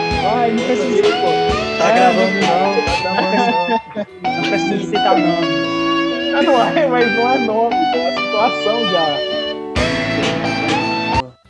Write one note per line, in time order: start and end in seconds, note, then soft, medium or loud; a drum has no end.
0.00 0.10 E3 medium
0.00 0.57 E3 medium
0.00 0.11 G#3 medium
0.00 0.34 G#3 medium
0.00 0.12 B3 medium
0.00 0.80 B3 medium
0.00 0.12 G#4 medium
0.00 0.38 G#4 medium
0.00 0.39 B4 medium
0.00 0.39 E5 medium
0.00 0.32 G#5 medium
0.11 0.57 E2 medium
0.11 0.33 E2 medium
0.11 1.27 E2 medium
0.11 0.57 B2 medium
0.11 0.55 E3 medium
0.11 0.56 G#3 medium
0.11 0.57 B3 medium
0.11 0.58 G#4 medium
0.11 kick loud
0.11 ride medium
0.11 tambourine medium
0.35 0.79 G#3 medium
0.57 0.80 E3 medium
0.57 1.24 E3 medium
0.57 0.80 G#3 medium
0.57 0.80 B3 medium
0.57 0.94 G#4 medium
0.57 0.79 G#4 medium
0.57 0.94 B4 medium
0.57 0.94 E5 medium
0.57 ride medium
0.68 tambourine soft
0.80 1.02 E3 soft
0.80 1.49 G#3 medium
0.80 1.03 G#3 soft
0.80 1.04 B3 soft
0.80 1.03 G#4 medium
0.80 tambourine medium
1.02 1.49 E3 medium
1.02 1.50 G#3 medium
1.02 1.49 B3 medium
1.02 1.50 B3 medium
1.02 1.49 G#4 medium
1.02 1.49 B4 medium
1.02 1.49 E5 medium
1.02 1.52 F#5 medium
1.02 snare medium
1.02 ride medium
1.26 1.49 E3 medium
1.26 ride medium
1.48 1.70 D2 medium
1.48 1.93 D3 medium
1.48 1.94 D3 medium
1.48 1.96 A3 medium
1.48 1.96 D4 medium
1.48 1.86 F#4 medium
1.48 1.97 F#4 medium
1.48 1.86 A4 medium
1.48 1.86 D5 medium
1.48 2.45 E5 medium
1.48 kick loud
1.48 ride medium
1.48 tambourine medium
1.72 2.16 A3 medium
1.94 2.64 D3 medium
1.94 2.18 D3 medium
1.94 2.19 A3 medium
1.94 2.18 D4 medium
1.94 2.32 F#4 medium
1.94 2.17 F#4 medium
1.94 2.32 A4 medium
1.94 2.32 C#5 medium
1.94 ride medium
2.07 tambourine soft
2.18 2.87 A3 medium
2.18 2.42 A3 soft
2.18 2.42 D4 medium
2.18 2.41 F#4 medium
2.18 tambourine medium
2.41 2.88 D3 medium
2.41 2.88 A3 medium
2.41 2.87 D4 medium
2.41 2.89 D4 medium
2.41 2.87 F#4 medium
2.41 2.89 F#4 medium
2.41 2.87 A4 medium
2.41 2.88 C#5 medium
2.41 2.63 F#5 medium
2.41 snare medium
2.41 ride medium
2.65 2.87 D3 medium
2.65 2.86 G#5 loud
2.87 3.76 A5 loud
2.87 kick loud
2.87 crash loud
4.25 4.71 A2 medium
4.25 4.69 E3 medium
4.25 4.70 B3 medium
4.25 4.70 C#4 medium
4.25 4.71 E4 medium
4.25 4.68 G5 loud
4.70 4.93 E3 medium
4.70 4.94 B3 medium
4.70 4.94 C#4 medium
4.70 4.92 E4 medium
4.93 5.16 B3 soft
4.93 5.16 C#4 medium
4.93 5.17 E4 soft
4.93 5.18 F#5 loud
5.16 5.62 E3 medium
5.16 5.63 B3 medium
5.16 5.63 C#4 medium
5.16 5.63 E4 medium
5.16 5.41 E5 loud
5.42 6.75 C#5 medium
5.63 6.09 A2 medium
5.63 6.09 E3 medium
5.63 6.10 B3 medium
5.63 6.09 C#4 medium
5.63 6.10 E4 medium
6.10 6.54 E3 medium
6.10 6.54 B3 medium
6.10 6.55 C#4 medium
6.10 6.56 E4 medium
6.55 7.01 E3 medium
6.55 7.01 B3 medium
6.55 7.01 C#4 medium
6.55 7.02 E4 medium
7.01 7.47 G2 medium
7.01 7.47 D3 medium
7.01 7.46 G3 medium
7.01 7.47 B3 medium
7.01 7.49 D4 medium
7.01 7.48 G4 medium
7.01 7.44 G5 loud
7.48 7.70 G3 medium
7.48 7.70 B3 medium
7.48 7.69 D4 medium
7.48 7.68 G4 medium
7.70 7.92 G3 soft
7.70 7.92 B3 soft
7.70 7.93 D4 medium
7.70 7.93 G4 medium
7.70 7.93 F#5 loud
7.93 8.16 G3 medium
7.93 8.16 B3 medium
7.93 8.16 D4 medium
7.93 8.15 G4 medium
7.93 8.17 E5 medium
8.16 8.38 G3 soft
8.16 8.39 B3 soft
8.16 8.38 D4 medium
8.16 8.39 G4 medium
8.16 9.50 D5 loud
8.39 8.84 D3 medium
8.39 8.86 A3 medium
8.39 8.85 D4 medium
8.39 8.86 F#4 medium
8.85 9.08 D3 medium
8.85 9.08 A3 medium
8.85 9.08 D4 medium
8.85 9.06 F#4 medium
9.07 9.30 A3 soft
9.07 9.31 D4 medium
9.07 9.30 F#4 medium
9.30 9.76 D3 medium
9.30 9.77 A3 medium
9.30 9.77 D4 medium
9.30 9.78 F#4 medium
9.76 10.64 A1 medium
9.76 11.13 A2 medium
9.76 10.23 A2 medium
9.76 10.21 E3 medium
9.76 10.01 A3 loud
9.76 10.23 B3 medium
9.76 10.22 C#4 medium
9.76 10.00 C#4 loud
9.76 10.13 E4 medium
9.76 10.23 E4 medium
9.76 10.13 A4 medium
9.76 9.98 A4 loud
9.76 10.14 B4 medium
9.76 10.14 C#5 medium
9.76 10.20 E5 loud
9.76 kick loud
9.76 tambourine loud
9.76 crash loud
9.98 10.22 A3 medium
9.98 10.24 C#4 medium
9.98 10.25 A4 medium
10.11 tambourine medium
10.21 10.68 E3 medium
10.21 10.45 E3 medium
10.21 10.47 A3 medium
10.21 10.46 B3 medium
10.21 10.45 C#4 medium
10.21 10.46 C#4 medium
10.21 10.59 E4 medium
10.21 10.44 E4 medium
10.21 10.60 A4 medium
10.21 10.44 A4 medium
10.21 10.60 B4 medium
10.21 10.59 E5 medium
10.21 snare loud
10.21 closed hi-hat medium
10.34 tambourine soft
10.45 10.93 A3 medium
10.45 10.68 B3 soft
10.45 10.69 C#4 soft
10.45 10.92 C#4 medium
10.45 10.69 E4 medium
10.45 10.90 A4 medium
10.45 10.69 G5 medium
10.45 tambourine loud
10.68 11.15 E3 medium
10.68 11.16 B3 medium
10.68 11.16 C#4 medium
10.68 11.20 E4 medium
10.68 11.16 E4 medium
10.68 11.20 A4 medium
10.68 11.20 B4 medium
10.68 11.20 C#5 medium
10.68 11.13 A5 loud
10.68 snare medium
10.68 closed hi-hat medium
10.81 tambourine medium
10.91 11.14 A3 medium
10.91 11.15 C#4 medium
10.91 11.16 A4 medium
10.91 tambourine soft
11.03 tambourine soft
11.13 11.20 A1 loud
11.13 11.20 A2 medium
11.13 11.20 E3 loud
11.13 11.20 E3 medium
11.13 11.20 A3 medium
11.13 11.20 B3 medium
11.13 11.20 C#4 loud
11.13 11.20 C#4 medium
11.13 11.20 E4 medium
11.13 11.20 A4 loud
11.13 11.20 B5 loud
11.13 kick loud
11.13 closed hi-hat medium
11.13 tambourine loud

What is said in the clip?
Vai, não precisa. Aí, pô. Tá é, gravando não, não, tá gravando não. Não precisa citar nomes. É, não é, mas não é nomes, é a situação já. Ah,